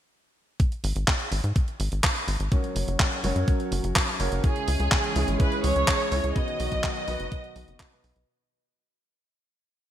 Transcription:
0.60 kick, closed hi-hat
0.72 closed hi-hat
0.84 analog synth bass G#1, open hi-hat
0.96 analog synth bass G#1, closed hi-hat
1.08 kick, clap, closed hi-hat
1.20 closed hi-hat
1.32 analog synth bass G#1, open hi-hat
1.44 analog synth bass G#2, closed hi-hat
1.56 kick, closed hi-hat
1.68 closed hi-hat
1.80 analog synth bass G#1, open hi-hat
1.92 analog synth bass G#1, closed hi-hat
2.04 kick, clap, closed hi-hat
2.16 closed hi-hat
2.28 analog synth bass G#1, open hi-hat
2.40 analog synth bass G#1, closed hi-hat
2.52 grand piano F#3 C#4 F#4 A#4 C#5, kick, closed hi-hat
2.64 closed hi-hat
2.76 analog synth bass F#1, open hi-hat
2.88 analog synth bass F#1, closed hi-hat
3.00 kick, clap, closed hi-hat
3.12 closed hi-hat
3.24 analog synth bass F#1, grand piano F#3 C#4 F#4 A#4 C#5, open hi-hat
3.36 analog synth bass F#2, closed hi-hat
3.48 kick, closed hi-hat
3.60 closed hi-hat
3.72 analog synth bass F#1, open hi-hat
3.84 analog synth bass F#1, closed hi-hat
3.96 kick, clap, closed hi-hat
4.08 closed hi-hat
4.20 analog synth bass F#1, grand piano C#3 C#4 F#4 A#4 C#5, open hi-hat
4.32 analog synth bass F#1, closed hi-hat
4.44 grand piano C#3 C#4 E4 G#4 C#5, analog synth pad E3 G#3 C#4 G#4, violin section G#4, kick, closed hi-hat
4.56 closed hi-hat
4.68 analog synth bass C#2, open hi-hat
4.80 analog synth bass C#2, closed hi-hat
4.92 kick, clap, closed hi-hat
5.04 closed hi-hat
5.16 analog synth bass C#2, grand piano C#3 C#4 E4 G#4 C#5, open hi-hat
5.28 analog synth bass G#1, closed hi-hat
5.40 violin section B4, kick, closed hi-hat
5.52 closed hi-hat
5.64 analog synth bass C#2, violin section C#5, open hi-hat
5.76 analog synth bass C#2, closed hi-hat
5.88 kick, clap
6.00 closed hi-hat
6.12 analog synth bass C#2, grand piano C#4 E4 G#4 C#5, open hi-hat
6.24 analog synth bass C#2, closed hi-hat
6.36 grand piano B2 B3 D#4 F#4 B4, analog synth pad D#3 F#3 B3 F#4, violin section D#5, kick, closed hi-hat
6.48 closed hi-hat
6.60 analog synth bass B1, open hi-hat
6.72 analog synth bass B1, kick, closed hi-hat
6.84 kick, clap, closed hi-hat
6.96 closed hi-hat
7.08 analog synth bass B1, grand piano B2 B3 D#4 F#4 B4, open hi-hat
7.20 analog synth bass F#1, closed hi-hat
7.32 kick, closed hi-hat
7.44 closed hi-hat
7.56 analog synth bass B1, open hi-hat
7.68 analog synth bass F#1, closed hi-hat
7.80 grand piano B2 B3 D#4 D#5, kick, clap
7.92 grand piano B2 B3 D#4 F#4 B4, closed hi-hat
8.04 analog synth bass B1, open hi-hat
8.16 analog synth bass B1, closed hi-hat

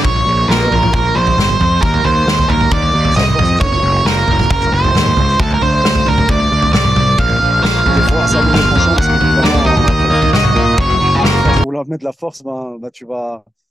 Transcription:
0.04 picked electric bass A#1, lead electric guitar C#5, kick, floor tom
0.16 floor tom
0.26 picked electric bass A#1
0.48 picked electric bass A#1, lead electric guitar A#4, snare
0.71 picked electric bass A#1, floor tom
0.83 floor tom, mid tom
0.93 picked electric bass A#1, lead electric guitar A#4, kick, floor tom
1.05 floor tom
1.15 picked electric bass A#1, lead electric guitar C5
1.27 floor tom
1.37 picked electric bass G1, snare, mid tom
1.49 mid tom
1.60 picked electric bass F2, floor tom
1.82 picked electric bass D#2, lead electric guitar A#4, kick, floor tom
1.94 floor tom
2.04 picked electric bass D#2, lead electric guitar C5, floor tom
2.27 picked electric bass D#2, snare
2.39 floor tom
2.49 picked electric bass D#2, lead electric guitar A#4, floor tom
2.61 floor tom, mid tom
2.71 picked electric bass D#2, lead electric guitar D5, kick, floor tom
2.82 floor tom
2.94 picked electric bass D#2
3.05 floor tom
3.15 picked electric bass C2, lead electric guitar D#5, snare, mid tom
3.28 mid tom
3.38 picked electric bass F2, floor tom, mid tom
3.60 picked electric bass F#1, lead electric guitar C#5, kick, floor tom
3.72 floor tom
3.82 picked electric bass F#1
4.05 picked electric bass F#1, lead electric guitar A#4, snare
4.27 picked electric bass F#1, floor tom
4.39 floor tom, mid tom
4.50 picked electric bass F#1, lead electric guitar A#4, kick, floor tom
4.62 floor tom
4.72 picked electric bass F#1, lead electric guitar C5
4.84 floor tom
4.94 picked electric bass D#2, snare, mid tom
5.06 mid tom
5.17 picked electric bass C#2, floor tom
5.39 picked electric bass D2, lead electric guitar A4, kick, floor tom
5.51 lead electric guitar A#4, floor tom
5.61 picked electric bass D2, lead electric guitar C5, floor tom
5.84 picked electric bass D2, snare
5.95 floor tom
6.06 picked electric bass D2, lead electric guitar A#4, floor tom
6.18 floor tom, mid tom
6.29 picked electric bass D2, lead electric guitar D5, kick, floor tom
6.40 floor tom
6.52 picked electric bass D2
6.62 floor tom
6.73 picked electric bass C2, lead electric guitar D5, snare, mid tom
6.85 mid tom
6.96 picked electric bass C2, floor tom, mid tom
7.18 picked electric bass A#1, clean electric guitar A#2, lead electric guitar F5, kick, floor tom
7.30 floor tom
7.41 picked electric bass A#1, clean electric guitar F3
7.63 picked electric bass A#1, clean electric guitar A#3, lead electric guitar F5, snare
7.85 picked electric bass A#1, clean electric guitar C#4, floor tom
7.97 floor tom, mid tom
8.08 picked electric bass A#1, clean electric guitar F3, lead electric guitar F5, kick, floor tom
8.20 floor tom
8.30 picked electric bass A#1, clean electric guitar A#3
8.42 floor tom
8.53 picked electric bass G1, clean electric guitar F4, lead electric guitar F5, snare, mid tom
8.64 mid tom
8.75 picked electric bass F2, clean electric guitar A#3, floor tom
8.98 picked electric bass D#2, clean electric guitar D#3, lead electric guitar F#5, kick, floor tom
9.10 floor tom
9.20 picked electric bass D#2, clean electric guitar D#3, floor tom
9.43 picked electric bass D#2, clean electric guitar A#3, lead electric guitar D5, snare
9.54 floor tom
9.65 picked electric bass D#2, clean electric guitar D#4, lead electric guitar D#5, floor tom
9.77 floor tom, mid tom
9.87 picked electric bass D#2, clean electric guitar D#3, kick, floor tom
9.99 floor tom
10.10 picked electric bass D#2, clean electric guitar A#3
10.22 floor tom
10.33 picked electric bass C2, clean electric guitar F#4, lead electric guitar D#5, snare, mid tom
10.44 mid tom
10.55 picked electric bass A#2, clean electric guitar A#3, floor tom, mid tom
10.78 picked electric bass F#1, clean electric guitar F#3, lead electric guitar C#5, kick, floor tom
10.90 floor tom
11.00 picked electric bass F#1, clean electric guitar F#3
11.16 lead electric guitar G#4
11.22 picked electric bass F#1, clean electric guitar A#3, lead electric guitar A#4, snare
11.45 picked electric bass F#1, clean electric guitar C#4, floor tom
11.56 floor tom, mid tom

